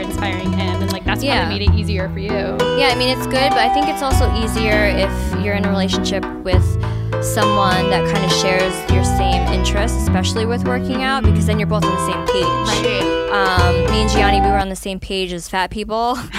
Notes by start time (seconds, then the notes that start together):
Already playing: B3 D#4 F#4
0.03 E4
0.10 F#2 E4
0.18 E4
0.25 E4
0.32 E4
0.39 E4
0.44 F#2 F#3 E4
0.53 E4
0.60 E4
0.68 E4
0.74 E4
0.81 E4
0.88 E4
1.05 A2 B3 D#4 F#4
1.36 F#2
1.67 E2 E3, darbuka dum
1.84 darbuka tek
1.99 darbuka tek
2.29 E3 B3 G4, darbuka tek
2.45 darbuka tek
2.59 D#4 B4, darbuka tek
2.90 B1 B2 E4 A4, darbuka tek
3.06 darbuka tek
3.20 darbuka tek
3.35 B3 G4, darbuka tek
3.50 B3 E4 G4, darbuka tek
3.67 darbuka tek
3.82 G3 E4, darbuka tek
4.11 B1 B2 B3 F#4, darbuka dum
4.28 darbuka tek
4.42 darbuka tek
4.56 G3 E4
4.71 F#3 B3 D#4 F#4, darbuka tek
4.88 darbuka tek
5.03 darbuka tek
5.32 F#2 F#3, darbuka tek
5.49 darbuka tek
5.64 darbuka tek
5.78 darbuka tek
5.92 B3 D#4 F#4, darbuka tek
6.08 darbuka tek
6.23 darbuka tek
6.52 A1 A3, darbuka dum
6.68 darbuka tek
6.83 darbuka tek
7.12 E4 A4 C5, darbuka tek
7.28 darbuka tek
7.42 E4 C5, darbuka tek
7.71 E2 E3 E4 B4, darbuka tek
7.87 darbuka tek
8.15 C4 A4, darbuka tek
8.28 C4 E4 A4, darbuka tek
8.32 C5
8.46 darbuka tek
8.59 A3 F#4, darbuka tek
8.87 B1 B3 G4, darbuka dum
9.05 darbuka tek
9.19 darbuka tek
9.32 A3 F#4
9.46 B3 E4 F#4 B4, darbuka tek
9.50 D#5
9.63 darbuka tek
9.77 darbuka tek
10.07 F#2 F#3, darbuka tek, darbuka dum
10.22 darbuka tek
10.36 darbuka tek
10.51 darbuka tek
10.66 F#4 B4 D#5, darbuka tek
10.81 darbuka tek
10.95 darbuka tek
11.24 E2 E3, darbuka dum
11.39 darbuka tek
11.53 darbuka tek
11.82 E4 G4 C5, darbuka tek
11.98 darbuka tek
12.12 darbuka tek
12.26 D#4 B4
12.41 B1 B2 E4 C5, darbuka tek
12.56 darbuka tek
12.71 D#4 B4, darbuka tek
12.76 E4 C5
12.84 D#4 B4, darbuka tek
13.00 E4 G4 B4, darbuka tek
13.14 darbuka tek
13.28 darbuka tek
13.45 C4 A4
13.57 B1 D3 D4 B4, darbuka dum
13.71 darbuka tek
13.85 A4, darbuka tek
13.90 C4
14.15 B3 D4 G4 F#5, darbuka tek
14.29 darbuka tek
14.44 darbuka tek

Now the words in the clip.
inspiring him and like that's Yeah. probably made it easier for you. Yeah, I mean, it's good, but I think it's also easier if you're in a relationship with someone that kind of shares your same interests, especially with working out, because then you're both on the same page. Right. Um, me and Jionni, we were on the same page as fat people,